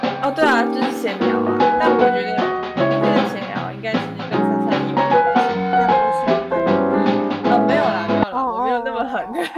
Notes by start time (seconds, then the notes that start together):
Already playing: C#5 G5
0.03 C#2, snare, hi-hat pedal
0.41 A#3 C#4 D#4 G4, brush sweep
0.81 snare, hi-hat pedal
1.07 snare
1.20 G#2 A#3 B3 D#4 F#4, brush sweep, snare
1.46 F#4 D#5
1.58 G2 B4 G#5, snare, hi-hat pedal
1.84 A#3 B3 D#4 F#4, snare
1.98 F#2 B4 F#5, brush sweep, snare
2.37 D#2 F#4, snare, hi-hat pedal
2.42 D#5
2.63 snare
2.76 C#2, brush sweep, snare
2.80 E4 C#5
2.90 snare
3.01 G#3 B3 D#4 E4, snare
3.16 B1, snare, hi-hat pedal
3.41 snare
3.54 C2, brush sweep, snare
3.93 A1, snare, hi-hat pedal
4.19 snare
4.31 B1 F#3 G#3 C#4 D#4, brush sweep, snare
4.71 C#2, snare, hi-hat pedal
4.97 C#5 A#5, snare
5.10 D#2 B4 G#5, brush sweep, snare
5.27 F5
5.35 A#4 F#5, snare, ride
5.49 F#2, hi-hat pedal
5.73 F#5
5.77 A#4
5.88 E2 C5 G#5, brush sweep, snare
6.26 F2 G4 E5, snare, hi-hat pedal
6.52 E4 C5
6.66 G2 F#3 G3 B3 C#4, brush sweep, snare
6.91 G3 G#3 C4 D4
7.06 A#2, snare, hi-hat pedal
7.19 G#2
7.30 E2, snare
7.43 A2 G#3 B3 C#4 E4, brush sweep, snare
7.68 E5, kick, ride
7.73 G#4
7.83 G#2, hi-hat pedal
8.08 G#3 B3 C#4 E4, snare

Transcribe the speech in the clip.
哦，对啊，就是闲聊啊。但我觉得今天的闲聊应该是跟珊珊有关的事。该不会是礼拜六吧？哦，没有啦，没有啦，我没有那么狠。